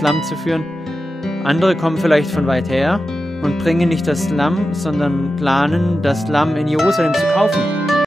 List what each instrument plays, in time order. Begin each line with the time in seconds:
Already playing: steel-string acoustic guitar G3 C4
0.07 mandolin B5
0.11 steel-string acoustic guitar C3
0.49 steel-string acoustic guitar E3
0.86 steel-string acoustic guitar C4
1.23 steel-string acoustic guitar G3
1.58 steel-string acoustic guitar E3
1.96 steel-string acoustic guitar G3
2.33 steel-string acoustic guitar F2
2.69 steel-string acoustic guitar F3
3.08 steel-string acoustic guitar C4
3.44 steel-string acoustic guitar G3
3.80 steel-string acoustic guitar F3
4.19 steel-string acoustic guitar G3
4.56 steel-string acoustic guitar F2
4.93 steel-string acoustic guitar F3
5.68 steel-string acoustic guitar G2
6.06 steel-string acoustic guitar A2
6.43 steel-string acoustic guitar B2
6.79 steel-string acoustic guitar C3, mandolin E5
7.14 steel-string acoustic guitar E3, twelve-string acoustic guitar E4, mandolin D5
7.52 steel-string acoustic guitar G3, twelve-string acoustic guitar D4, mandolin C5
7.89 steel-string acoustic guitar C4, mandolin D5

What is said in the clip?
Lamm zu führen. Andere kommen vielleicht von weit her und bringen nicht das Lamm, sondern planen, das Lamm in Jerusalem zu kaufen.